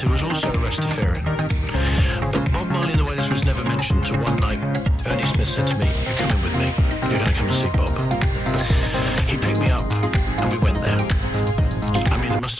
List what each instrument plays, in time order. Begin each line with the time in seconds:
0.06 analog synth bass D#2, analog polysynth G3 D4 D#4 A#4, synth arpeggio sound D#4, kick
0.19 synth arpeggio sound D5, muted clean electric guitar stroke, closed hi-hat
0.30 analog synth bass D#3, clean electric guitar C4, synth arpeggio sound A#4
0.43 analog synth bass D#3, analog polysynth G3 D4 D#4 A#4, clean electric guitar A#3, synth arpeggio sound G5, closed hi-hat
0.54 analog synth bass A#1, analog polysynth G3 D4 D#4 A#4, clean electric guitar C4, finger snap, kick
0.67 synth arpeggio sound D#6, muted clean electric guitar stroke, closed hi-hat
0.78 analog synth bass D#3, synth arpeggio sound D#4
0.91 clean electric guitar D4, synth arpeggio sound D5, closed hi-hat
1.02 analog synth bass D#2, clean electric guitar A#3, kick
1.15 synth arpeggio sound G5, closed hi-hat
1.26 analog synth bass D#3, analog polysynth G3 D4 D#4 A#4, synth arpeggio sound D5, muted clean electric guitar stroke
1.39 analog synth bass D#3, clean electric guitar C4, synth arpeggio sound D#6, closed hi-hat
1.50 analog synth bass D#2, clean electric guitar A#3, finger snap, kick
1.63 analog polysynth G3 D4 D#4 A#4, closed hi-hat
1.74 analog synth bass C#2, analog polysynth G#3 C#4 F4 C5, synth arpeggio sound C5, muted clean electric guitar stroke
1.87 clean electric guitar C4, synth arpeggio sound G#5, closed hi-hat
1.98 synth arpeggio sound C#4, kick
2.11 synth arpeggio sound F5, muted clean electric guitar stroke, closed hi-hat
2.22 analog synth bass C#3, clean electric guitar C4, synth arpeggio sound C5
2.35 analog synth bass C#3, analog polysynth G#3 C#4 F4 C5, clean electric guitar A#3, synth arpeggio sound G#5, closed hi-hat
2.46 analog synth bass G#1, analog polysynth G#3 C#4 F4 C5, clean electric guitar C4, finger snap, kick
2.59 synth arpeggio sound C#6, muted clean electric guitar stroke, closed hi-hat
2.70 analog synth bass C#3, synth arpeggio sound C#4
2.83 clean electric guitar C#4, synth arpeggio sound F5, closed hi-hat
2.94 analog synth bass C#2, clean electric guitar A#3, kick
3.07 synth arpeggio sound G#5, closed hi-hat
3.18 analog synth bass C#3, analog polysynth G#3 C#4 F4 C5, synth arpeggio sound F5, muted clean electric guitar stroke
3.31 analog synth bass C#3, clean electric guitar C4, synth arpeggio sound C#6, closed hi-hat
3.42 analog synth bass C#2, finger snap, muted clean electric guitar stroke, kick
3.55 analog polysynth G#3 C#4 F4 C5, closed hi-hat
3.66 analog synth bass C#3, clean electric guitar A#3, synth arpeggio sound C5
3.79 clean electric guitar C4, synth arpeggio sound G#5, closed hi-hat
3.90 analog synth bass C#2, analog polysynth G#3 C#4 F4 C5, synth arpeggio sound C#4, kick, riser
4.03 synth arpeggio sound F5, muted clean electric guitar stroke, closed hi-hat
4.14 analog synth bass C#3, clean electric guitar C4, synth arpeggio sound C5
4.27 analog synth bass C#3, analog polysynth G#3 C#4 F4 C5, clean electric guitar A#3, synth arpeggio sound G#5, closed hi-hat
4.38 analog synth bass G#1, analog polysynth G#3 C#4 F4 C5, clean electric guitar C4, finger snap, kick
4.51 synth arpeggio sound C#6, muted clean electric guitar stroke, closed hi-hat
4.62 analog synth bass C#3, synth arpeggio sound C#4
4.75 clean electric guitar C#4, synth arpeggio sound F5, closed hi-hat
4.86 analog synth bass C#2, clean electric guitar A#3, kick
4.99 synth arpeggio sound G#5, closed hi-hat
5.10 analog synth bass C#3, analog polysynth G#3 C#4 F4 C5, synth arpeggio sound F5, muted clean electric guitar stroke
5.23 analog synth bass C#3, clean electric guitar C4, synth arpeggio sound C#6, finger snap, closed hi-hat
5.34 analog synth bass C#2, clean electric guitar A#3, finger snap, kick
5.47 analog polysynth G#3 C#4 F4 C5, closed hi-hat
5.58 analog synth bass C#3, synth arpeggio sound C5, muted clean electric guitar stroke
5.71 clean electric guitar C4, synth arpeggio sound G#5, closed hi-hat
5.82 analog synth bass C2, analog polysynth G3 A#3 C4 D#4 A#4, synth pluck D#4 D#5, ambient pad A#4 D#5 C6, kick, crash, tambourine, downlifter, shaker
5.95 analog synth bass C2, closed hi-hat, shaker
6.06 analog synth bass C3, open hi-hat, tambourine, shaker
6.19 analog polysynth G3 A#3 C4 D#4 A#4, synth pluck F4 F5, closed hi-hat, shaker
6.30 analog synth bass C2, synth pluck G4 G5, kick, clap, tambourine, shaker
6.43 analog polysynth G3 A#3 C4 D#4 A#4, closed hi-hat, shaker
6.54 analog synth bass C3, synth pluck F4 F5, open hi-hat, tambourine, shaker
6.67 closed hi-hat, shaker
6.78 analog synth bass C2, analog polysynth G3 A#3 C4 D#4 A#4, kick, tambourine, shaker
6.91 synth pluck D#4 D#5, closed hi-hat, tambourine, shaker
7.02 analog synth bass C3, analog polysynth G3 A#3 C4 D#4 A#4, open hi-hat, tambourine, shaker
7.15 synth pluck G4 G5, closed hi-hat, shaker
7.26 analog synth bass C2, kick, clap, tambourine, shaker
7.39 analog polysynth G3 A#3 C4 D#4 A#4, closed hi-hat, shaker
7.50 analog synth bass C3, open hi-hat, tambourine, shaker
7.63 closed hi-hat, shaker
7.74 analog synth bass C2, analog polysynth G3 A#3 C4 D#4 A#4, synth pluck D#4 D#5, kick, tambourine, shaker
7.87 analog synth bass C2, closed hi-hat, shaker
7.98 analog synth bass C3, open hi-hat, tambourine, shaker
8.11 analog polysynth G3 A#3 C4 D#4 A#4, synth pluck F4 F5, closed hi-hat, shaker
8.22 analog synth bass C2, synth pluck G4 G5, kick, clap, tambourine, shaker
8.35 analog polysynth G3 A#3 C4 D#4 A#4, closed hi-hat, shaker
8.46 analog synth bass C3, synth pluck F4 F5, open hi-hat, tambourine, shaker
8.59 closed hi-hat, tambourine, shaker
8.70 analog synth bass C2, analog polysynth G3 A#3 C4 D#4 A#4, kick, tambourine, shaker
8.83 synth pluck D#4 D#5, closed hi-hat, tambourine, shaker
8.94 analog synth bass C3, analog polysynth G3 A#3 C4 D#4 C5, open hi-hat, tambourine, shaker
9.07 synth pluck C4 C5, closed hi-hat, shaker
9.18 analog synth bass C2, synth pluck C4 C5, kick, clap, tambourine, shaker
9.31 analog polysynth G3 A#3 C4 D#4 G4, closed hi-hat, shaker
9.42 analog synth bass G#2, analog polysynth F3 G#3 C4 D#4 G#4, ambient pad G#4 F5, open hi-hat, tambourine, shaker
9.55 closed hi-hat, tambourine, shaker
9.66 synth pluck D#4 D#5, kick, tambourine, shaker
9.79 analog synth bass G#1, closed hi-hat, shaker
9.90 analog synth bass G#2, open hi-hat, tambourine, shaker
10.03 analog polysynth F3 G#3 C4 D#4 G#4, synth pluck F4 F5, closed hi-hat, shaker
10.14 analog synth bass G#1, synth pluck G4 G5, kick, clap, tambourine, shaker
10.27 analog polysynth F3 G#3 C4 D#4 G#4, closed hi-hat, shaker
10.38 analog synth bass G#2, synth pluck F4 F5, open hi-hat, tambourine, shaker
10.51 closed hi-hat, tambourine, shaker
10.62 analog synth bass G#1, analog polysynth F3 G#3 C4 D#4 G#4, kick, tambourine, shaker
10.75 synth pluck D#4 D#5, closed hi-hat, tambourine, shaker
10.86 analog synth bass G#2, analog polysynth F3 G#3 C4 D#4 A#4, open hi-hat, tambourine, shaker
10.99 synth pluck G4 G5, closed hi-hat, shaker
11.10 analog synth bass G#1, kick, clap, tambourine, shaker
11.23 analog polysynth F3 G#3 C4 D#4 G#4, closed hi-hat, shaker
11.34 analog synth bass G#2, open hi-hat, tambourine, shaker
11.47 closed hi-hat, tambourine, shaker
11.58 analog synth bass G#1, analog polysynth F3 G#3 C4 D#4 G#4, synth pluck D#4 D#5, kick, tambourine, shaker
11.71 analog synth bass G#1, closed hi-hat, shaker
11.82 analog synth bass G#2, open hi-hat, tambourine, shaker
11.95 analog polysynth F3 G#3 C4 D#4 G#4, synth pluck F4 F5, closed hi-hat, tambourine, shaker
12.06 analog synth bass G#1, synth pluck G4 G5, kick, clap, tambourine, shaker
12.19 analog polysynth F3 G#3 C4 D#4 G#4, closed hi-hat, shaker
12.30 analog synth bass G#2, synth pluck F4 F5, open hi-hat, tambourine, shaker